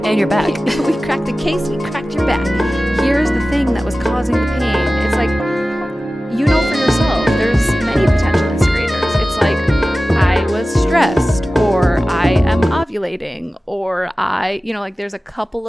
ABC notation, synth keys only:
X:1
M:4/4
L:1/16
Q:"Swing 16ths" 1/4=112
K:Ebdor
V:1 name="Synth keys"
[A,DEFB] z [A,DEFB]6 z8 | [^F,^C^D^E^A]2 [F,CDE=B]6 z8 | [A,DEFc]2 [A,DEF=g]6 z8 | [A,CDEFc]4- [A,CDEFc] z [A,DEFd]4 z [A,DEF=de]3 [=G,A,_DEFB]2- |
[=G,A,DEFB]4 z2 [A,DEFc]4 z [A,DEFB]4 z | [^F,^C^D^E^A]4- [F,CDEA] z [F,CDE_A]4 z [F,CDE^c]4 z |]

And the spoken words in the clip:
And you're back. we cracked the case, we cracked your back. Here's the thing that was causing the pain. It's like you know for yourself, there's many potential instigators. It's like I was stressed or I am ovulating or I, you know, like there's a couple